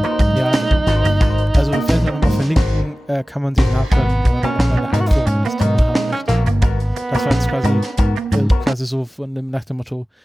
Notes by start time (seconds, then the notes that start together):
Already playing: D#4
0.03 A#3 F#4 A#4 C5, closed hi-hat
0.19 G#2 F#3, muted clean electric guitar stroke, kick, closed hi-hat, tambourine, muted conga, high conga
0.36 muted clean electric guitar stroke, closed hi-hat
0.53 G#3, snare, closed hi-hat, tambourine
0.71 muted clean electric guitar stroke, kick, closed hi-hat, high conga, low conga
0.87 G#1 F#4 A#4 C5, snare, closed hi-hat, tambourine
1.05 G1 A#3, muted clean electric guitar stroke, closed hi-hat, low conga
1.21 G#1 G#3 F#4 A#4 C5, kick, closed hi-hat, tambourine, muted conga
1.38 closed hi-hat
1.54 muted clean electric guitar stroke, kick, closed hi-hat, tambourine, muted conga
1.73 A#3 F#4 A#4 D#5, muted picked electric bass stroke, closed hi-hat
1.88 A#1, muted clean electric guitar stroke, snare, closed hi-hat, tambourine
2.06 C4, muted clean electric guitar stroke, closed hi-hat
2.22 G#2 A#3 F#4 A#4 C5, kick, open hi-hat, tambourine, muted conga, high conga, low conga
2.40 muted clean electric guitar stroke, snare, closed hi-hat, high conga
2.56 G#1 F#4 A#4 C5, kick, snare, crash
3.58 G#1 F#4 A#4 C5, kick, snare, crash
3.92 G#1 G#3 B3 F#4 A#4, kick, closed hi-hat
4.09 closed hi-hat
4.25 muted clean electric guitar stroke, kick, closed hi-hat
4.43 A#3 B3 C#4 F#4 A#4, muted picked electric bass stroke, closed hi-hat
4.59 A#1, muted clean electric guitar stroke, snare
4.77 B3, muted clean electric guitar stroke
4.92 G#2 G#3 B3 D#4 F#4 A#4, closed hi-hat
5.00 F#4
5.07 D#4, muted clean electric guitar stroke, kick, closed hi-hat
5.12 snare
5.26 G#2 C#4, muted clean electric guitar stroke, closed hi-hat
5.45 A#3 B3, closed hi-hat
5.60 G#2 F#3 B3 D#4 F#4 A#4, closed hi-hat
5.78 muted clean electric guitar stroke, kick, closed hi-hat
5.94 G#3, muted clean electric guitar stroke, snare
6.12 C#4, muted clean electric guitar stroke, closed hi-hat
6.28 A#1 A#3 B3 F#4 A#4, snare, closed hi-hat
6.46 G1 A#3, muted clean electric guitar stroke, closed hi-hat
6.62 G#1 G#3 B3 F#4 A#4, kick, closed hi-hat
6.80 closed hi-hat
6.96 muted clean electric guitar stroke, closed hi-hat
7.15 A#3 B3 F#4 A#4, muted picked electric bass stroke, closed hi-hat
7.30 A#1, muted clean electric guitar stroke, snare
7.48 B3, muted clean electric guitar stroke
7.64 G#2 G#3 B3 F#4 A#4, closed hi-hat
7.82 muted clean electric guitar stroke, snare, closed hi-hat
7.97 G#2 B3 F#4 A#4, muted clean electric guitar stroke, kick, closed hi-hat
8.16 A#3, closed hi-hat
8.32 G#2 F#3, muted clean electric guitar stroke, closed hi-hat
8.50 B3 F#4 A#4, kick, closed hi-hat
8.66 G#3, muted clean electric guitar stroke, snare